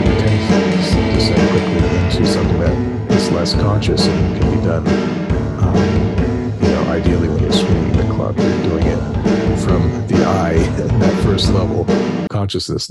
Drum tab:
CC |----------------|x---------------|----------------|----------------|
RD |x-x-x-x-x-x-x-x-|----------------|----------------|----------------|
HH |----------------|----o---o---o---|o---o---o---o---|o---o---o---o---|
SD |----o-------o---|----o-------o---|----o-------o---|----o-------o---|
BD |o-------o-o-----|o--o--o-o-------|o--o--o-o-------|o--o--o-o-------|

CC |----------------|----------------|----------------|
RD |----------------|----------------|----------------|
HH |o---o---o---o---|o---o---o---o---|o---o---o---o---|
SD |----o-------o---|----o-------o---|----o-------o---|
BD |o--o--o-o-------|o--o--o-o-------|o--o--o-o-------|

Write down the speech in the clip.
it tends to send quickly into something that is less conscious and can be done um you know ideally when you're swinging the club you're doing it from the eye that first level consciousness